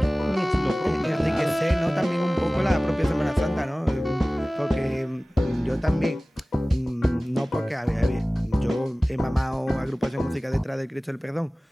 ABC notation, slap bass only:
X:1
M:4/4
L:1/16
Q:1/4=90
K:D
V:1 name="Slap bass" clef=bass
D,,2 z =C,, z D,, z D,, D, z2 D, z2 D,, ^C,, | D,,2 D,,2 D,,2 z D,,2 D,,2 z D,,2 z2 | A,,,3 =C,, z3 ^C,, z2 E,, z2 A,, z ^G,,, | A,,,3 C,, z3 A,,, z2 A,,, z2 E,, z ^G,,, |]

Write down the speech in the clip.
un estilo propio. Eh, enriquecer, ¿no? También un poco la propia Semana Santa, ¿no? Em, Porque mm, yo también, no porque, yo he mamado agrupación música detrás del Cristo del Perdón